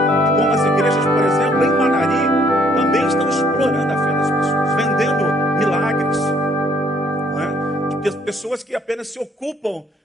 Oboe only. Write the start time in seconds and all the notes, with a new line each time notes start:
0.08 E5
0.57 D5
0.81 B4
1.05 A4
1.52 G4
2.00 E4
2.49 A4
3.02 G4
3.53 G4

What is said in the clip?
de como as igrejas, por exemplo, em Manari, também estão explorando a fé das pessoas, vendendo milagres, não é? de pessoas que apenas se ocupam